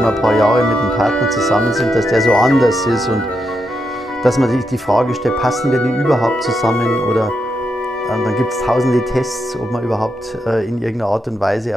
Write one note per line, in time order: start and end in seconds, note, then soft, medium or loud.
0.00 0.19 G2 loud
0.00 0.22 E4 medium
0.00 0.97 E5 loud
0.00 0.21 E6 loud
0.04 0.22 G4 medium
0.23 1.39 B2 medium
0.23 0.58 D4 loud
0.23 0.58 B4 loud
0.23 0.44 B5 loud
0.42 0.62 C#6 loud
0.60 0.98 D4 loud
0.60 0.98 B4 loud
0.60 0.91 D6 loud
0.90 0.98 E6 loud
0.99 1.37 D4 loud
0.99 1.36 B4 medium
0.99 1.77 D5 loud
0.99 1.36 F#6 loud
1.36 2.53 G2 loud
1.36 1.75 E4 loud
1.36 1.74 B4 medium
1.36 1.55 E6 loud
1.56 1.75 F#6 loud
1.75 2.13 E4 loud
1.75 2.12 B4 medium
1.75 2.12 E5 medium
1.75 1.82 G6 loud
2.05 2.13 A6 loud
2.13 2.54 E4 medium
2.13 2.53 B4 medium
2.13 2.52 E5 medium
2.13 2.53 B6 loud
2.51 2.91 F#2 medium
2.51 2.89 C#4 medium
2.51 2.89 A#4 medium
2.51 2.89 A#5 loud
2.51 2.70 C#6 loud
2.70 2.91 D6 loud
2.90 3.30 G2 medium
2.90 3.30 B3 medium
2.90 3.30 B4 medium
2.90 3.31 G5 medium
2.90 3.18 E6 loud
3.19 3.23 F#6 medium
3.28 3.68 F#2 medium
3.28 3.68 C#4 medium
3.28 3.69 A#4 medium
3.28 3.70 E5 medium
3.28 3.34 E6 loud
3.48 3.54 C#6 medium
3.68 4.66 B2 medium
3.68 4.07 D4 medium
3.68 3.97 B4 medium
3.68 4.68 F#5 medium
3.68 4.09 C#6 loud
4.08 4.67 D4 medium
4.08 4.30 B4 medium
4.08 4.68 B5 medium
4.28 4.48 C#5 medium
4.48 4.62 D5 medium
4.79 4.88 E5 medium
4.87 5.22 B2 medium
4.87 4.96 D4 medium
4.87 4.96 B4 medium
4.87 5.05 B5 loud
5.07 5.16 D4 medium
5.07 5.16 B4 medium
5.07 5.25 C#6 loud
5.26 5.60 B2 medium
5.26 5.35 D4 medium
5.26 5.35 B4 medium
5.26 6.06 F#5 medium
5.26 5.58 D6 loud
5.46 5.55 D4 medium
5.46 5.55 B4 medium
5.56 5.67 E6 loud
5.65 5.99 B2 loud
5.65 5.74 D4 medium
5.65 5.74 B4 medium
5.65 6.04 F#6 loud
5.85 5.93 D4 medium
5.85 5.93 B4 medium
6.04 6.40 B2 loud
6.04 6.13 E4 medium
6.04 6.13 A#4 medium
6.04 6.46 E5 medium
6.04 6.11 C#6 loud
6.24 6.33 E4 medium
6.24 6.33 A#4 medium
6.24 6.45 B5 loud
6.44 6.80 B2 loud
6.44 6.53 E4 medium
6.44 6.53 A#4 medium
6.44 6.84 F#5 medium
6.44 7.26 C#6 loud
6.65 6.74 E4 medium
6.65 6.74 A#4 medium
6.85 7.23 B2 loud
6.85 6.95 E4 medium
6.85 6.95 A#4 medium
6.85 6.95 E5 medium
7.06 7.16 E4 medium
7.06 7.16 A#4 medium
7.27 10.53 B2 medium
7.27 10.53 F#4 medium
7.27 10.53 B4 medium
7.27 10.53 D5 medium
7.27 10.54 B5 loud